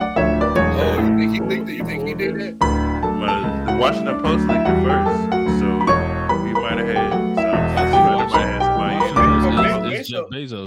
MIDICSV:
0, 0, Header, 1, 2, 480
1, 0, Start_track
1, 0, Key_signature, 2, "major"
1, 0, Tempo, 409836
1, 1135, Time_signature, 4, 2, 24, 8
1, 11590, End_track
2, 0, Start_track
2, 0, Title_t, "Grand piano"
2, 0, Program_c, 0, 0
2, 0, Note_on_c, 0, 78, 83
2, 14, Note_on_c, 0, 74, 69
2, 151, Note_off_c, 0, 78, 0
2, 174, Note_off_c, 0, 74, 0
2, 189, Note_on_c, 0, 38, 66
2, 191, Note_on_c, 0, 26, 65
2, 191, Note_on_c, 0, 53, 46
2, 191, Note_on_c, 0, 76, 90
2, 199, Note_on_c, 0, 57, 41
2, 205, Note_on_c, 0, 62, 42
2, 206, Note_on_c, 0, 73, 73
2, 437, Note_off_c, 0, 76, 0
2, 450, Note_off_c, 0, 53, 0
2, 456, Note_off_c, 0, 57, 0
2, 460, Note_off_c, 0, 62, 0
2, 468, Note_off_c, 0, 73, 0
2, 480, Note_on_c, 0, 74, 91
2, 493, Note_on_c, 0, 71, 68
2, 591, Note_off_c, 0, 38, 0
2, 592, Note_off_c, 0, 26, 0
2, 632, Note_off_c, 0, 74, 0
2, 649, Note_on_c, 0, 40, 72
2, 652, Note_on_c, 0, 28, 64
2, 653, Note_off_c, 0, 71, 0
2, 653, Note_on_c, 0, 54, 38
2, 655, Note_on_c, 0, 73, 92
2, 659, Note_on_c, 0, 56, 38
2, 666, Note_on_c, 0, 68, 64
2, 669, Note_on_c, 0, 62, 35
2, 907, Note_off_c, 0, 73, 0
2, 918, Note_off_c, 0, 54, 0
2, 922, Note_off_c, 0, 56, 0
2, 929, Note_off_c, 0, 62, 0
2, 937, Note_off_c, 0, 68, 0
2, 951, Note_on_c, 0, 71, 78
2, 972, Note_on_c, 0, 68, 59
2, 1059, Note_off_c, 0, 40, 0
2, 1061, Note_off_c, 0, 28, 0
2, 1106, Note_off_c, 0, 71, 0
2, 1132, Note_off_c, 0, 68, 0
2, 1139, Note_on_c, 0, 33, 62
2, 1139, Note_on_c, 0, 45, 75
2, 1140, Note_on_c, 0, 69, 64
2, 1159, Note_on_c, 0, 64, 52
2, 1545, Note_off_c, 0, 33, 0
2, 1545, Note_off_c, 0, 45, 0
2, 1629, Note_on_c, 0, 57, 36
2, 1631, Note_on_c, 0, 52, 38
2, 1631, Note_on_c, 0, 61, 46
2, 1889, Note_off_c, 0, 57, 0
2, 1890, Note_off_c, 0, 52, 0
2, 1890, Note_off_c, 0, 61, 0
2, 2106, Note_on_c, 0, 28, 43
2, 2107, Note_on_c, 0, 40, 49
2, 2361, Note_off_c, 0, 69, 0
2, 2509, Note_off_c, 0, 28, 0
2, 2509, Note_off_c, 0, 40, 0
2, 2539, Note_off_c, 0, 64, 0
2, 2587, Note_on_c, 0, 52, 33
2, 2594, Note_on_c, 0, 57, 33
2, 2600, Note_on_c, 0, 61, 40
2, 2847, Note_off_c, 0, 52, 0
2, 2852, Note_off_c, 0, 57, 0
2, 2857, Note_off_c, 0, 61, 0
2, 3053, Note_on_c, 0, 38, 77
2, 3060, Note_on_c, 0, 26, 72
2, 3063, Note_on_c, 0, 83, 108
2, 3074, Note_on_c, 0, 71, 65
2, 3461, Note_off_c, 0, 38, 0
2, 3465, Note_off_c, 0, 26, 0
2, 3467, Note_off_c, 0, 83, 0
2, 3511, Note_off_c, 0, 71, 0
2, 3544, Note_on_c, 0, 54, 42
2, 3544, Note_on_c, 0, 81, 75
2, 3553, Note_on_c, 0, 57, 46
2, 3557, Note_on_c, 0, 62, 45
2, 3563, Note_on_c, 0, 69, 62
2, 3792, Note_off_c, 0, 81, 0
2, 3805, Note_off_c, 0, 54, 0
2, 3812, Note_off_c, 0, 57, 0
2, 3814, Note_off_c, 0, 62, 0
2, 3826, Note_off_c, 0, 69, 0
2, 3842, Note_on_c, 0, 81, 85
2, 3856, Note_on_c, 0, 69, 62
2, 4020, Note_on_c, 0, 49, 60
2, 4024, Note_on_c, 0, 37, 67
2, 4245, Note_off_c, 0, 81, 0
2, 4291, Note_off_c, 0, 69, 0
2, 4310, Note_on_c, 0, 78, 83
2, 4323, Note_on_c, 0, 66, 56
2, 4425, Note_off_c, 0, 49, 0
2, 4428, Note_off_c, 0, 37, 0
2, 4466, Note_off_c, 0, 78, 0
2, 4487, Note_off_c, 0, 66, 0
2, 4488, Note_on_c, 0, 55, 38
2, 4494, Note_on_c, 0, 76, 69
2, 4498, Note_on_c, 0, 57, 44
2, 4506, Note_on_c, 0, 64, 51
2, 4747, Note_off_c, 0, 76, 0
2, 4754, Note_off_c, 0, 55, 0
2, 4761, Note_off_c, 0, 57, 0
2, 4777, Note_off_c, 0, 64, 0
2, 4784, Note_on_c, 0, 74, 71
2, 4798, Note_on_c, 0, 62, 62
2, 4964, Note_on_c, 0, 38, 73
2, 4988, Note_on_c, 0, 54, 66
2, 5195, Note_off_c, 0, 74, 0
2, 5241, Note_off_c, 0, 62, 0
2, 5261, Note_on_c, 0, 76, 80
2, 5276, Note_on_c, 0, 64, 70
2, 5352, Note_off_c, 0, 38, 0
2, 5367, Note_off_c, 0, 54, 0
2, 5420, Note_off_c, 0, 76, 0
2, 5444, Note_off_c, 0, 64, 0
2, 5450, Note_on_c, 0, 78, 81
2, 5452, Note_on_c, 0, 40, 73
2, 5465, Note_on_c, 0, 66, 70
2, 5471, Note_on_c, 0, 55, 69
2, 5704, Note_off_c, 0, 78, 0
2, 5733, Note_on_c, 0, 79, 73
2, 5737, Note_off_c, 0, 66, 0
2, 5751, Note_on_c, 0, 67, 59
2, 5837, Note_off_c, 0, 40, 0
2, 5848, Note_off_c, 0, 55, 0
2, 5896, Note_off_c, 0, 79, 0
2, 5919, Note_on_c, 0, 42, 61
2, 5921, Note_off_c, 0, 67, 0
2, 5922, Note_on_c, 0, 81, 69
2, 5931, Note_on_c, 0, 69, 65
2, 5942, Note_on_c, 0, 57, 63
2, 6180, Note_off_c, 0, 81, 0
2, 6209, Note_off_c, 0, 69, 0
2, 6227, Note_on_c, 0, 78, 87
2, 6241, Note_on_c, 0, 66, 62
2, 6309, Note_off_c, 0, 42, 0
2, 6323, Note_off_c, 0, 57, 0
2, 6395, Note_on_c, 0, 38, 71
2, 6420, Note_on_c, 0, 54, 64
2, 6714, Note_off_c, 0, 78, 0
2, 6768, Note_off_c, 0, 66, 0
2, 6787, Note_off_c, 0, 38, 0
2, 6801, Note_off_c, 0, 54, 0
2, 6801, Note_on_c, 0, 83, 66
2, 6878, Note_on_c, 0, 85, 107
2, 6880, Note_on_c, 0, 28, 74
2, 6884, Note_on_c, 0, 40, 72
2, 6893, Note_off_c, 0, 83, 0
2, 6897, Note_on_c, 0, 73, 82
2, 7293, Note_off_c, 0, 85, 0
2, 7294, Note_off_c, 0, 28, 0
2, 7296, Note_off_c, 0, 40, 0
2, 7342, Note_off_c, 0, 73, 0
2, 7369, Note_on_c, 0, 52, 48
2, 7370, Note_on_c, 0, 55, 46
2, 7371, Note_on_c, 0, 83, 89
2, 7376, Note_on_c, 0, 59, 52
2, 7388, Note_on_c, 0, 71, 66
2, 7625, Note_off_c, 0, 83, 0
2, 7635, Note_off_c, 0, 52, 0
2, 7636, Note_off_c, 0, 55, 0
2, 7639, Note_off_c, 0, 59, 0
2, 7658, Note_off_c, 0, 71, 0
2, 7675, Note_on_c, 0, 83, 83
2, 7689, Note_on_c, 0, 71, 71
2, 7842, Note_on_c, 0, 27, 58
2, 7844, Note_on_c, 0, 39, 63
2, 8082, Note_off_c, 0, 83, 0
2, 8128, Note_off_c, 0, 71, 0
2, 8152, Note_on_c, 0, 79, 82
2, 8166, Note_on_c, 0, 67, 69
2, 8256, Note_off_c, 0, 27, 0
2, 8256, Note_off_c, 0, 39, 0
2, 8307, Note_off_c, 0, 79, 0
2, 8329, Note_off_c, 0, 67, 0
2, 8330, Note_on_c, 0, 54, 45
2, 8333, Note_on_c, 0, 78, 76
2, 8334, Note_on_c, 0, 57, 53
2, 8339, Note_on_c, 0, 59, 51
2, 8343, Note_on_c, 0, 66, 67
2, 8587, Note_off_c, 0, 78, 0
2, 8595, Note_off_c, 0, 54, 0
2, 8598, Note_off_c, 0, 57, 0
2, 8602, Note_off_c, 0, 59, 0
2, 8616, Note_off_c, 0, 66, 0
2, 8636, Note_on_c, 0, 76, 86
2, 8649, Note_on_c, 0, 64, 70
2, 8814, Note_on_c, 0, 40, 78
2, 8816, Note_on_c, 0, 28, 79
2, 9042, Note_off_c, 0, 76, 0
2, 9087, Note_off_c, 0, 64, 0
2, 9103, Note_on_c, 0, 78, 102
2, 9116, Note_on_c, 0, 66, 76
2, 9222, Note_off_c, 0, 40, 0
2, 9223, Note_off_c, 0, 28, 0
2, 9262, Note_off_c, 0, 78, 0
2, 9284, Note_off_c, 0, 66, 0
2, 9285, Note_on_c, 0, 52, 50
2, 9288, Note_on_c, 0, 55, 49
2, 9288, Note_on_c, 0, 79, 93
2, 9290, Note_on_c, 0, 59, 51
2, 9299, Note_on_c, 0, 67, 77
2, 9544, Note_off_c, 0, 79, 0
2, 9552, Note_off_c, 0, 52, 0
2, 9554, Note_off_c, 0, 55, 0
2, 9555, Note_off_c, 0, 59, 0
2, 9574, Note_off_c, 0, 67, 0
2, 9584, Note_on_c, 0, 81, 86
2, 9598, Note_on_c, 0, 69, 63
2, 9743, Note_off_c, 0, 81, 0
2, 9760, Note_on_c, 0, 35, 68
2, 9760, Note_on_c, 0, 47, 61
2, 9765, Note_off_c, 0, 69, 0
2, 9772, Note_on_c, 0, 83, 100
2, 9781, Note_on_c, 0, 71, 72
2, 10026, Note_off_c, 0, 83, 0
2, 10055, Note_off_c, 0, 71, 0
2, 10077, Note_on_c, 0, 79, 91
2, 10088, Note_on_c, 0, 67, 74
2, 10174, Note_off_c, 0, 35, 0
2, 10174, Note_off_c, 0, 47, 0
2, 10253, Note_on_c, 0, 52, 48
2, 10258, Note_on_c, 0, 55, 45
2, 10265, Note_on_c, 0, 59, 53
2, 10483, Note_off_c, 0, 79, 0
2, 10517, Note_off_c, 0, 52, 0
2, 10521, Note_off_c, 0, 55, 0
2, 10526, Note_off_c, 0, 59, 0
2, 10527, Note_off_c, 0, 67, 0
2, 10543, Note_on_c, 0, 83, 95
2, 10552, Note_on_c, 0, 71, 74
2, 10702, Note_off_c, 0, 83, 0
2, 10722, Note_off_c, 0, 71, 0
2, 10730, Note_on_c, 0, 86, 115
2, 10731, Note_on_c, 0, 38, 92
2, 10734, Note_on_c, 0, 26, 83
2, 10740, Note_on_c, 0, 74, 85
2, 11140, Note_off_c, 0, 86, 0
2, 11141, Note_off_c, 0, 38, 0
2, 11142, Note_off_c, 0, 26, 0
2, 11184, Note_off_c, 0, 74, 0
2, 11208, Note_on_c, 0, 54, 51
2, 11209, Note_on_c, 0, 88, 102
2, 11217, Note_on_c, 0, 59, 60
2, 11227, Note_on_c, 0, 76, 81
2, 11474, Note_off_c, 0, 54, 0
2, 11480, Note_off_c, 0, 59, 0
2, 11590, Note_off_c, 0, 76, 0
2, 11590, Note_off_c, 0, 88, 0
2, 11590, End_track
0, 0, End_of_file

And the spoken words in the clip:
Oh, you like think he, he leaked it? You think he did that? the Washington Post leaked it first, so he might have had. So I'm thinking might have had somebody. Washington Post is, is Jeff Bezos.